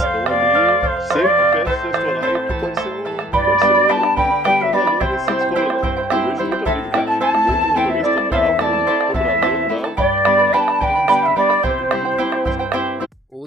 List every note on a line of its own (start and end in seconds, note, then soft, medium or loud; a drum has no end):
0.00 1.61 F2 medium
0.00 0.25 A4 medium
0.00 0.26 C5 medium
0.00 0.06 D5 medium
0.00 0.24 F5 medium
0.00 0.26 F5 medium
0.05 0.25 C5 medium
0.26 0.53 C3 medium
0.26 0.40 A4 medium
0.26 0.40 C5 medium
0.26 0.82 D5 loud
0.26 0.39 F5 medium
0.26 0.84 F5 medium
0.26 bombo rim medium
0.40 0.53 C5 soft
0.40 0.54 F5 soft
0.40 bombo rim soft
0.53 0.80 A3 medium
0.53 0.81 A4 medium
0.53 0.82 C5 medium
0.53 0.82 F5 medium
0.69 bombo rim medium
0.81 1.08 C3 soft
0.81 0.96 A4 medium
0.81 0.96 C5 medium
0.81 0.87 D5 medium
0.81 0.95 F5 medium
0.81 1.11 F5 medium
0.81 bombo low medium
0.86 1.10 C5 medium
0.96 1.09 C5 soft
0.96 1.10 F5 soft
0.96 bombo rim soft
1.10 1.37 F3 medium
1.10 1.36 A4 medium
1.10 1.37 C5 medium
1.10 1.63 D5 loud
1.10 1.37 F5 medium
1.10 1.63 F5 medium
1.10 bombo rim medium
1.37 1.65 C3 soft
1.37 1.51 A4 medium
1.37 1.52 C5 medium
1.37 1.51 F5 medium
1.52 1.65 C5 soft
1.52 1.66 F5 medium
1.52 bombo rim medium
1.65 3.29 A2 medium
1.65 1.94 E4 medium
1.65 1.93 A4 medium
1.65 2.73 C5 medium
1.65 1.93 C5 medium
1.65 2.74 C5 medium
1.65 1.93 E5 medium
1.65 1.94 A5 medium
1.65 bombo rim soft
1.65 bombo low medium
1.80 bombo rim soft
1.93 2.20 E3 medium
1.93 2.08 E4 medium
1.93 2.07 A4 medium
1.93 2.07 E5 medium
1.93 2.07 A5 medium
1.93 bombo rim medium
2.08 2.21 E4 soft
2.08 2.22 A4 soft
2.08 2.22 A5 medium
2.21 2.48 C4 medium
2.21 2.48 E4 medium
2.21 2.49 A4 medium
2.21 2.50 C5 medium
2.21 2.48 E5 medium
2.21 2.49 A5 medium
2.35 bombo rim medium
2.49 2.76 E3 medium
2.49 2.63 E4 medium
2.49 2.63 A4 medium
2.49 2.63 E5 medium
2.49 2.62 A5 medium
2.49 bombo low medium
2.63 2.76 E4 soft
2.63 2.76 A4 medium
2.63 2.76 A5 medium
2.77 3.04 A3 soft
2.77 3.04 E4 medium
2.77 3.04 A4 medium
2.77 3.05 C5 medium
2.77 3.04 E5 medium
2.77 3.05 A5 medium
2.77 bombo rim medium
2.92 bombo rim soft
3.05 3.32 E3 soft
3.05 3.19 E4 medium
3.05 3.19 A4 medium
3.05 3.19 E5 medium
3.05 3.18 A5 medium
3.05 bombo rim soft
3.19 3.33 E4 soft
3.19 3.33 A4 medium
3.19 3.33 A5 medium
3.19 bombo rim medium
3.33 3.87 G2 medium
3.33 3.61 G4 medium
3.33 3.60 B4 medium
3.33 3.60 D5 medium
3.33 3.91 D5 medium
3.33 3.92 D5 medium
3.33 3.59 G5 medium
3.33 3.61 B5 medium
3.33 bombo rim soft
3.33 bombo low medium
3.61 3.88 G3 medium
3.61 3.89 B3 soft
3.61 3.88 D4 medium
3.61 3.75 B4 medium
3.61 3.74 D5 medium
3.61 3.74 G5 medium
3.61 3.73 B5 medium
3.61 bombo rim medium
3.74 3.88 B4 soft
3.74 3.88 D5 soft
3.74 3.88 B5 medium
3.88 4.33 G3 soft
3.88 4.34 B3 soft
3.88 4.34 D4 soft
3.88 4.16 G4 medium
3.88 4.15 B4 medium
3.88 4.16 D5 medium
3.88 4.15 G5 medium
3.88 4.16 A5 medium
3.88 4.17 A5 medium
3.88 4.16 B5 medium
4.03 bombo rim medium
4.16 4.71 D3 medium
4.16 4.30 B4 medium
4.16 4.30 D5 medium
4.16 4.30 G5 medium
4.16 4.43 G5 loud
4.16 4.43 G5 medium
4.16 4.29 B5 medium
4.16 bombo low medium
4.30 4.44 B4 soft
4.30 4.44 D5 medium
4.30 4.44 B5 medium
4.44 4.71 G3 soft
4.44 4.72 B3 soft
4.44 4.72 D4 medium
4.44 4.72 G4 medium
4.44 4.72 B4 medium
4.44 4.72 D5 medium
4.44 4.71 G5 medium
4.44 4.62 G5 medium
4.44 4.63 G5 medium
4.44 4.72 B5 medium
4.44 bombo rim medium
4.61 4.75 E5 medium
4.61 4.78 E5 medium
4.72 4.95 G3 soft
4.72 4.95 B3 soft
4.72 4.95 D4 medium
4.72 4.86 B4 medium
4.72 5.02 D5 medium
4.72 4.86 D5 medium
4.72 5.03 D5 medium
4.72 4.86 G5 medium
4.72 4.85 B5 medium
4.72 bombo rim soft
4.86 5.00 B4 soft
4.86 5.00 D5 medium
4.86 5.00 B5 medium
4.86 bombo rim medium
5.00 5.54 C3 medium
5.00 5.27 E4 medium
5.00 5.28 G4 medium
5.00 5.27 C5 medium
5.00 6.11 C5 medium
5.00 6.12 C5 medium
5.00 5.26 E5 medium
5.00 5.27 G5 medium
5.00 bombo rim soft
5.00 bombo low medium
5.27 5.55 G3 medium
5.27 5.55 C4 soft
5.27 5.41 E4 medium
5.27 5.55 E4 medium
5.27 5.41 C5 medium
5.27 5.41 E5 medium
5.27 5.40 G5 medium
5.27 bombo rim medium
5.41 5.55 E4 soft
5.41 5.55 C5 soft
5.41 5.55 G5 medium
5.55 6.00 G3 medium
5.55 6.00 C4 soft
5.55 5.82 E4 medium
5.55 6.00 E4 medium
5.55 5.83 G4 medium
5.55 5.83 C5 medium
5.55 5.81 E5 medium
5.55 5.83 G5 medium
5.70 bombo rim medium
5.82 6.37 G2 medium
5.82 5.97 E4 medium
5.82 5.96 C5 medium
5.82 5.97 E5 medium
5.82 5.95 G5 medium
5.82 bombo low medium
5.97 6.10 E4 soft
5.97 6.10 C5 medium
5.97 6.11 G5 medium
6.10 6.38 G3 medium
6.10 6.38 C4 soft
6.10 6.37 E4 medium
6.10 6.39 E4 medium
6.10 6.38 G4 medium
6.10 6.38 C5 loud
6.10 6.37 E5 medium
6.10 6.38 G5 loud
6.10 bombo rim medium
6.38 6.61 G3 medium
6.38 6.61 C4 soft
6.38 6.52 E4 medium
6.38 6.62 E4 medium
6.38 6.51 C5 medium
6.38 6.52 E5 medium
6.38 6.50 G5 medium
6.38 bombo rim soft
6.51 6.65 E4 soft
6.51 6.64 C5 soft
6.51 6.66 G5 medium
6.51 bombo rim medium
6.65 7.20 A2 medium
6.65 6.93 E4 medium
6.65 6.93 A4 medium
6.65 6.93 C5 medium
6.65 6.71 E5 loud
6.65 6.72 E5 medium
6.65 6.92 E5 medium
6.65 6.94 A5 medium
6.65 bombo rim soft
6.65 bombo low medium
6.92 7.19 A3 medium
6.92 7.20 C4 medium
6.92 7.07 E4 medium
6.92 7.20 E4 medium
6.92 7.06 A4 medium
6.92 7.07 E5 medium
6.92 6.98 G5 medium
6.92 7.00 G5 medium
6.92 7.06 A5 medium
6.92 bombo rim medium
7.07 7.20 E4 soft
7.07 7.20 A4 medium
7.07 7.20 A5 medium
7.07 7.21 A5 medium
7.20 7.65 A3 soft
7.20 7.66 C4 soft
7.20 7.48 E4 medium
7.20 7.66 E4 medium
7.20 7.48 A4 medium
7.20 7.49 C5 medium
7.20 7.47 E5 medium
7.20 7.77 A5 loud
7.20 7.78 A5 loud
7.20 7.49 A5 medium
7.35 bombo rim medium
7.47 8.02 E2 medium
7.47 7.63 E4 medium
7.47 7.62 A4 medium
7.47 7.63 E5 medium
7.47 7.61 A5 medium
7.47 bombo low medium
7.62 7.75 E4 soft
7.62 7.76 A4 soft
7.62 7.76 A5 medium
7.75 8.02 A3 medium
7.75 8.03 C4 soft
7.75 8.03 E4 medium
7.75 8.03 A4 medium
7.75 8.04 C5 medium
7.75 8.02 E5 medium
7.75 7.88 G5 medium
7.75 7.91 G5 medium
7.75 8.04 A5 medium
7.88 8.01 E5 medium
7.88 8.03 E5 medium
8.02 8.48 A3 soft
8.02 8.48 C4 soft
8.02 8.17 E4 medium
8.02 8.49 E4 medium
8.02 8.17 A4 medium
8.02 8.29 D5 medium
8.02 8.30 D5 medium
8.02 8.18 E5 medium
8.02 8.16 A5 medium
8.02 bombo rim soft
8.17 8.31 E4 soft
8.17 8.31 A4 medium
8.17 8.31 A5 medium
8.17 bombo rim medium
8.30 8.86 E2 medium
8.30 8.58 E4 medium
8.30 8.59 A4 medium
8.30 8.60 C5 medium
8.30 8.57 E5 medium
8.30 8.58 E5 medium
8.30 8.37 F5 medium
8.30 8.59 A5 medium
8.30 bombo rim soft
8.30 bombo low medium
8.36 8.58 E5 medium
8.46 bombo rim soft
8.59 8.87 A3 soft
8.59 8.87 C4 soft
8.59 8.73 E4 medium
8.59 8.88 E4 medium
8.59 8.73 A4 medium
8.59 8.73 E5 medium
8.59 8.64 E5 medium
8.59 9.11 A5 medium
8.59 8.72 A5 medium
8.59 bombo rim medium
8.63 9.11 D5 medium
8.73 8.86 E4 soft
8.73 8.86 A4 soft
8.73 8.87 A5 medium
8.87 9.32 A3 soft
8.87 9.32 C4 soft
8.87 9.14 E4 medium
8.87 9.33 E4 soft
8.87 9.14 A4 medium
8.87 9.15 C5 medium
8.87 9.13 E5 medium
8.87 9.15 A5 medium
8.87 bombo rim soft
9.01 bombo rim medium
9.14 9.68 E2 medium
9.14 9.28 E4 medium
9.14 9.28 A4 medium
9.14 9.28 E5 medium
9.14 9.73 E5 medium
9.14 9.74 E5 medium
9.14 9.27 A5 medium
9.14 bombo low medium
9.28 9.41 E4 soft
9.28 9.42 A4 soft
9.28 9.41 A5 medium
9.28 bombo rim soft
9.41 9.68 A3 soft
9.41 9.68 C4 soft
9.41 9.69 E4 medium
9.41 9.68 E4 medium
9.41 9.70 A4 medium
9.41 9.70 C5 medium
9.41 9.68 E5 medium
9.41 9.69 A5 medium
9.41 bombo rim medium
9.69 9.91 A3 medium
9.69 9.92 C4 soft
9.69 9.92 E4 medium
9.69 9.84 E4 medium
9.69 9.83 A4 medium
9.69 9.84 E5 medium
9.69 9.83 A5 medium
9.84 9.97 E4 soft
9.84 9.98 A4 medium
9.84 9.97 A5 medium
9.84 bombo rim medium
9.97 10.51 G2 medium
9.97 10.25 G4 medium
9.97 10.24 B4 medium
9.97 10.24 D5 medium
9.97 10.55 D5 medium
9.97 10.03 E5 medium
9.97 10.23 G5 medium
9.97 10.24 B5 medium
9.97 bombo rim soft
9.97 bombo low medium
10.02 10.56 D5 medium
10.24 10.52 G3 medium
10.24 10.52 B3 soft
10.24 10.53 D4 medium
10.24 10.39 B4 medium
10.24 10.38 D5 medium
10.24 10.39 G5 medium
10.24 10.38 B5 medium
10.24 bombo rim medium
10.39 10.52 B4 soft
10.39 10.53 D5 soft
10.39 10.53 B5 medium
10.53 10.97 G3 soft
10.53 10.97 B3 soft
10.53 10.97 D4 medium
10.53 10.80 G4 medium
10.53 10.80 B4 medium
10.53 10.80 D5 medium
10.53 10.79 G5 medium
10.53 10.84 A5 medium
10.53 10.83 A5 medium
10.53 10.81 B5 medium
10.68 bombo rim medium
10.80 11.34 D3 medium
10.80 10.95 B4 medium
10.80 10.95 D5 medium
10.80 10.94 G5 medium
10.80 11.08 G5 medium
10.80 11.09 G5 medium
10.80 10.94 B5 medium
10.80 bombo low medium
10.95 11.08 B4 soft
10.95 11.08 D5 medium
10.95 11.08 B5 soft
11.08 11.35 G3 soft
11.08 11.35 B3 soft
11.08 11.36 D4 medium
11.08 11.36 G4 medium
11.08 11.35 B4 medium
11.08 11.35 D5 medium
11.08 11.34 G5 medium
11.08 11.25 G5 medium
11.08 11.27 G5 medium
11.08 11.36 B5 medium
11.08 bombo rim medium
11.23 11.36 E5 medium
11.23 11.37 E5 medium
11.36 11.58 G3 soft
11.36 11.58 B3 soft
11.36 11.58 D4 medium
11.36 11.50 B4 medium
11.36 11.49 D5 medium
11.36 11.62 D5 medium
11.36 11.43 E5 medium
11.36 11.49 G5 medium
11.36 11.48 B5 medium
11.36 bombo rim soft
11.42 11.62 D5 medium
11.49 11.63 B4 soft
11.49 11.63 D5 medium
11.49 11.63 B5 medium
11.49 bombo rim medium
11.63 12.17 C3 medium
11.63 11.90 E4 medium
11.63 11.90 G4 medium
11.63 11.91 C5 medium
11.63 12.69 C5 medium
11.63 11.90 E5 medium
11.63 11.91 G5 medium
11.63 bombo rim soft
11.63 bombo low medium
11.91 12.18 G3 medium
11.91 12.18 C4 soft
11.91 12.05 E4 medium
11.91 12.18 E4 medium
11.91 12.04 C5 medium
11.91 12.04 E5 medium
11.91 12.04 G5 medium
11.91 bombo rim medium
12.05 12.18 E4 soft
12.05 12.18 C5 soft
12.05 12.18 G5 medium
12.18 12.62 G3 soft
12.18 12.63 C4 soft
12.18 12.44 E4 medium
12.18 12.63 E4 medium
12.18 12.45 G4 medium
12.18 12.46 C5 medium
12.18 12.44 E5 medium
12.18 12.45 G5 medium
12.32 bombo rim medium
12.45 12.99 G2 medium
12.45 12.59 E4 medium
12.45 12.59 C5 medium
12.45 12.59 E5 medium
12.45 12.58 G5 medium
12.45 bombo low medium
12.59 12.72 E4 medium
12.59 12.73 C5 medium
12.59 12.73 G5 medium
12.72 12.99 G3 soft
12.72 12.99 C4 soft
12.72 12.99 E4 medium
12.72 13.00 E4 medium
12.72 13.00 G4 medium
12.72 13.00 C5 medium
12.72 12.99 E5 medium
12.72 13.01 G5 loud
12.72 bombo rim medium
13.00 13.07 G3 medium
13.00 13.07 C4 soft
13.00 13.07 E4 medium
13.00 13.07 C5 medium
13.00 13.07 E5 medium
13.00 13.07 G5 medium
13.00 bombo rim soft